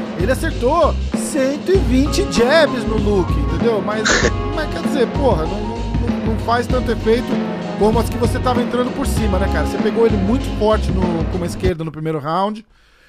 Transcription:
0.06 snare, closed hi-hat
0.19 kick, closed hi-hat
0.37 sub bass G#1, closed hi-hat
0.51 closed hi-hat
0.68 closed hi-hat
0.81 sub bass C2, closed hi-hat
1.01 closed hi-hat
1.13 snare, clap
1.29 closed hi-hat
1.43 closed hi-hat
1.61 closed hi-hat
1.74 sub bass A#1, string section C#3 A#3 C4 G#4, kick, closed hi-hat
2.05 string section C#3 A#3 C#4 G#4, trumpet section C#4 C#5, upright piano D#6, closed hi-hat
2.23 closed hi-hat
2.35 trumpet section A#3 A#4, upright piano C#6, snare, clap
2.66 trumpet section G#3 G#4, upright piano C6, closed hi-hat
2.84 sub bass G#1, closed hi-hat
2.98 kick, closed hi-hat
3.15 trumpet section A#3 A#4, closed hi-hat
3.27 sub bass A#1, string section C#3 A#3 C4, upright piano C#6, kick, closed hi-hat
3.31 string section G#4
3.47 trumpet section A#3 A#4, closed hi-hat
3.60 snare, clap
3.90 string section C#3 A#3 C4 G#4, closed hi-hat
4.08 sub bass F1, closed hi-hat
4.21 sub bass F#1, string section F#3 A#3 F4 G#4, trumpet section G#3 G#4, upright piano C#6, kick, closed hi-hat
4.52 closed hi-hat
4.70 closed hi-hat
4.84 snare, clap
5.01 snare, closed hi-hat
5.14 upright piano A#5, kick, closed hi-hat
5.31 sub bass F1, kick, closed hi-hat
5.45 upright piano G#5, closed hi-hat
5.63 upright piano A#5, closed hi-hat
5.75 sub bass G#1, upright piano A#5, closed hi-hat
5.94 kick, closed hi-hat
6.08 snare, clap
6.26 kick
6.38 closed hi-hat
6.56 closed hi-hat
6.69 sub bass F1, string section F3 A3 D#4 F#4, kick, closed hi-hat
6.87 closed hi-hat
7.00 string section F3 A3 D#4 F#4, trumpet section C4 C5, closed hi-hat
7.18 closed hi-hat
7.31 trumpet section A3 A4, snare, clap
7.62 trumpet section G#3 G#4, closed hi-hat
7.79 sub bass D#1, closed hi-hat
7.93 kick, closed hi-hat
8.11 trumpet section A3 A4
8.22 sub bass F1, string section F3 A3 D#4 F#4, kick, closed hi-hat
8.43 trumpet section A3 A4, closed hi-hat
8.56 snare, clap
8.72 closed hi-hat
8.84 string section F3 A3 D#4 F#4, closed hi-hat
9.04 sub bass C2, closed hi-hat
9.17 sub bass C#2, trumpet section G#3 G#4, string section G#3 C4 C#4 F4, kick, closed hi-hat
9.34 closed hi-hat
9.47 closed hi-hat
9.65 closed hi-hat
9.79 snare, clap
10.09 kick, closed hi-hat
10.26 sub bass G#1, closed hi-hat
10.40 closed hi-hat
10.70 sub bass C2, closed hi-hat
10.89 kick, closed hi-hat
11.03 snare, clap
11.19 kick, closed hi-hat
11.33 closed hi-hat
11.51 closed hi-hat
11.64 sub bass A#1, string section C#3 A#3 C4 G#4, kick, closed hi-hat

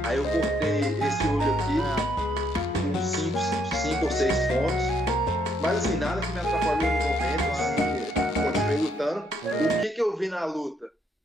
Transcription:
Already playing: upright bass C#2, grand piano F3 F4 F5
0.04 high bongo, high conga, high timbale, long guiro, claves, maracas
0.24 grand piano G#3 G#4 C5, flute D#5, high bongo, high conga
0.43 high bongo, high conga, high timbale, low timbale, short guiro, maracas
0.62 upright bass G#1, grand piano G#3 G#4 C5, high bongo, high conga, high timbale, short guiro, claves, maracas
0.81 flute F5, high bongo, high conga, long guiro, maracas
1.01 grand piano F3 F4 F5, flute G#5, high conga
1.20 upright bass G#1, high bongo, low bongo, high conga, high timbale, low timbale, short guiro, claves, maracas
1.39 grand piano B3 B4 D#5, flute A#5, high bongo, high conga, short guiro, maracas
1.59 grand piano F#3 F#4 F#5, high bongo, high conga, high timbale, long guiro, maracas
1.78 flute B5, high bongo, high conga
1.97 grand piano B3 B4 D#5, high bongo, high conga, high timbale, low timbale, short guiro, claves, maracas
2.17 upright bass C#2, grand piano G#3 G#4 B4, high bongo, high conga, short guiro, maracas
2.36 high bongo, high conga, high timbale, long guiro, maracas
2.55 upright bass F2, grand piano F3 F4 F5, high conga, high timbale, claves
2.75 upright bass F#2, high bongo, low bongo, high timbale, low timbale, short guiro, maracas
2.94 grand piano F#3 F#4 F#5, high bongo, low conga, short guiro, maracas
3.13 high bongo, high conga, high timbale, long guiro, claves, maracas
3.33 grand piano A#3 A#4 C#5, flute G#5, high bongo, high conga
3.52 high bongo, high conga, high timbale, low timbale, short guiro, maracas
3.71 upright bass C#2, grand piano A#3 A#4 C#5, flute F5, high bongo, high conga, high timbale, short guiro, claves, maracas
3.91 flute F#5, high bongo, high conga, long guiro, maracas
4.05 flute D5
4.10 grand piano F#3 F#4 F#5, flute D#5, high conga, maracas
4.29 upright bass C2, high bongo, low bongo, high conga, high timbale, low timbale, short guiro, claves, maracas
4.49 grand piano A#3 A#4 C5, flute F5, high bongo, high conga, short guiro, maracas
4.68 grand piano F#3 F#4 F#5, flute F#5, high bongo, high conga, high timbale, long guiro, maracas
4.88 flute G#5, high bongo, high conga
5.07 grand piano A#3 A#4 C5, flute A#5, high bongo, high conga, high timbale, low timbale, short guiro, claves, maracas
5.27 upright bass F2, grand piano A3 A4 C5, high bongo, high conga, short guiro, maracas
5.46 high bongo, high conga, high timbale, long guiro, maracas
5.64 grand piano F3 F4 F5, high conga, high timbale, claves
5.84 upright bass A#1, high bongo, low bongo, high conga, high timbale, low timbale, short guiro, maracas
6.04 grand piano F3 F4 F5, high bongo, high conga, short guiro, maracas
6.22 high bongo, high conga, high timbale, long guiro, claves, maracas
6.43 grand piano G#3 G#4 A#4, flute G#5, high bongo, high conga
6.61 high bongo, high conga, high timbale, low timbale, short guiro, maracas
6.80 upright bass C#2, grand piano G#3 G#4 A#4, flute F5, high bongo, high conga, high timbale, short guiro, claves, maracas
7.00 high bongo, high conga, long guiro, maracas
7.19 grand piano F3 F4 F5, flute G#5, high conga, maracas
7.38 upright bass D#2, flute F5, high bongo, low bongo, high conga, high timbale, low timbale, short guiro, claves, maracas
7.57 grand piano A#3 A#4 C#5, flute F#5, high bongo, high conga, short guiro, maracas
7.77 upright bass D#2, grand piano D#4 F#4 A#4, flute F#5, low bongo, high conga, high timbale, long guiro, claves, maracas
8.16 upright bass D#2, grand piano D#4 F#4 A#4, flute F#5, low bongo, high conga, high timbale, long guiro, claves, maracas
8.35 upright bass D#2, grand piano D#4 F#4 A#4, flute F#5, low bongo, high conga, high timbale, long guiro, claves, maracas
8.54 upright bass G#1, grand piano D#4 F#4 G#4, flute G#5, low bongo, high conga, high timbale, long guiro, claves, maracas
9.31 high bongo, high conga, high timbale, long guiro, claves, maracas
9.43 trombone A#2, flute C#5
9.51 trombone A#2, grand piano G#3 G#4 A#4, flute D#5, high bongo, high conga
9.70 grand piano F3 F4 F5, high bongo, high conga, high timbale, low timbale, short guiro, maracas

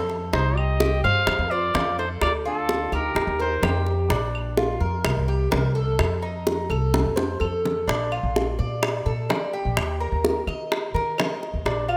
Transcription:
Already playing: upright bass F2, cuban tres A4
0.09 high bongo
0.33 upright bass C2, nylon-string guitar D#4, cuban tres D#4, trumpet C5, high bongo
0.57 nylon-string guitar G4, trumpet D#5, claves
0.80 cuban tres G4, high bongo
1.04 upright bass G2, nylon-string guitar C5, cuban tres F5, trumpet F5
1.27 upright bass F2, high bongo, claves
1.39 upright bass F2
1.51 nylon-string guitar F4, cuban tres C5, trumpet D5
1.74 upright bass F2, cuban tres F5, high bongo, low bongo
1.98 nylon-string guitar D#4, cuban tres A4, trumpet C5
2.21 upright bass D2, nylon-string guitar F4, trumpet D5, high bongo, claves
2.45 nylon-string guitar D4, cuban tres F4, trumpet A4
2.69 high bongo
2.92 upright bass D2, nylon-string guitar D#4, cuban tres G4, trumpet A#4, high bongo, claves
3.15 upright bass D#2, high bongo
3.27 upright bass D#2
3.39 nylon-string guitar D#4, cuban tres A#4, trumpet C5, high bongo
3.62 upright bass F2, cuban tres G4, high bongo, low bongo, claves
3.86 high bongo
4.10 upright bass A#1, cuban tres D4, high bongo
4.35 claves
4.57 cuban tres F4, high bongo
4.80 upright bass F2, cuban tres A#4
5.05 upright bass C2, high bongo, claves
5.17 upright bass C2
5.28 cuban tres G4
5.51 upright bass C2, cuban tres A#4, high bongo, low bongo
5.75 cuban tres A4
5.99 upright bass F2, high bongo, claves
6.22 cuban tres D#4
6.47 high bongo
6.70 upright bass C2, cuban tres A4, high bongo, claves
6.94 high bongo
7.05 upright bass F2
7.16 cuban tres C5, high bongo
7.40 upright bass F2, cuban tres A4, claves
7.65 low bongo
7.88 upright bass A#1, cuban tres D4, high bongo
8.12 cuban tres F4, claves
8.23 upright bass A#1
8.36 high bongo
8.59 upright bass A#2, cuban tres D5
8.83 high bongo, claves
9.06 upright bass A#2, cuban tres A4
9.29 cuban tres D5, high bongo, low bongo
9.53 cuban tres G4
9.65 upright bass A#1
9.77 upright bass D#2, high bongo, claves
10.00 cuban tres A#4
10.12 upright bass D#2
10.24 high bongo
10.47 upright bass D#3, cuban tres D#5, high bongo, claves
10.72 high bongo
10.94 upright bass D#3, cuban tres A#4, high bongo
11.18 cuban tres D#5, high bongo, low bongo, claves
11.43 high bongo
11.54 upright bass D#2
11.65 upright bass A#1, cuban tres D4, high bongo
11.88 cuban tres F4, claves

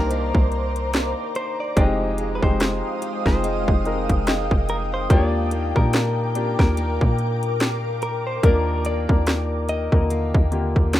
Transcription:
Already playing: 808-style bass C2, steel-string acoustic guitar C3 D#3 D4 G4, grand piano A#3 D4 D#4 G4, clean electric guitar A#4, ambient pad C5 A#5 D6
0.10 steel-string acoustic guitar D#3 A#3 D4, closed hi-hat
0.35 808-style bass C2, kick
0.52 closed hi-hat
0.76 closed hi-hat
0.93 steel-string acoustic guitar D#3 A#3 D4, snare, closed hi-hat
1.35 clean electric guitar C5, closed hi-hat
1.60 clean electric guitar D5
1.76 808-style bass F1, steel-string acoustic guitar F3, grand piano G#3 C4 D#4 G4, ambient pad G#3 F5 G5 D#6, clean electric guitar D#5, kick, closed hi-hat
2.18 steel-string acoustic guitar G#3, closed hi-hat
2.35 clean electric guitar B4
2.42 808-style bass F1, grand piano G#3 C4 D#4 G4, clean electric guitar C5, kick
2.60 steel-string acoustic guitar D#4, snare, closed hi-hat
3.02 steel-string acoustic guitar G4, closed hi-hat
3.26 808-style bass F1, grand piano G#3 C4 D#4 F4, clean electric guitar C5, kick, snare
3.43 steel-string acoustic guitar G#3 D#4 G4, closed hi-hat
3.68 808-style bass F1, kick
3.85 grand piano G#3 C4 D#4 A#4, closed hi-hat
4.09 808-style bass F1, kick, closed hi-hat
4.27 steel-string acoustic guitar G#3 D#4 G4, snare, closed hi-hat
4.51 808-style bass F1, kick
4.69 clean electric guitar A#4, closed hi-hat
4.94 clean electric guitar C5
5.10 808-style bass D#2, steel-string acoustic guitar D#3, grand piano A#3 D4 F4 G4, ambient pad A#4 D6, clean electric guitar C#5, kick, closed hi-hat
5.28 clean electric guitar D5
5.51 steel-string acoustic guitar A#3, closed hi-hat
5.75 808-style bass A#2, grand piano A#3 D4 F4 G4, clean electric guitar A#4, kick
5.93 steel-string acoustic guitar D4, snare, closed hi-hat
6.35 grand piano A#3 D4 F4 G4, steel-string acoustic guitar G4, closed hi-hat
6.59 808-style bass D#2, grand piano A#3 D4 F4 A#4, clean electric guitar A#4, kick, snare
6.77 steel-string acoustic guitar A#3 D4 G4, closed hi-hat
7.01 808-style bass A#2, kick
7.19 closed hi-hat
7.43 closed hi-hat
7.60 steel-string acoustic guitar A#3 D4 G4, snare, closed hi-hat
8.02 clean electric guitar A#4, closed hi-hat
8.27 clean electric guitar C5
8.43 808-style bass D#2, steel-string acoustic guitar D#3, grand piano A#3 D4 F4 A#4, clean electric guitar A#4, kick, closed hi-hat
8.85 steel-string acoustic guitar A#3, clean electric guitar D5, closed hi-hat
9.09 808-style bass D#2, grand piano A#3 D4 F4 A#4, kick
9.27 snare, closed hi-hat
9.68 steel-string acoustic guitar G4, clean electric guitar D#5, closed hi-hat
9.92 808-style bass D#2, grand piano D3 A#3 F4 A#4, kick
10.10 steel-string acoustic guitar A#3 G4, closed hi-hat
10.35 808-style bass D#2, kick
10.51 grand piano D3 A#3 F4 G4, closed hi-hat
10.76 808-style bass D#2, kick
10.93 steel-string acoustic guitar A#3 G4, snare, closed hi-hat

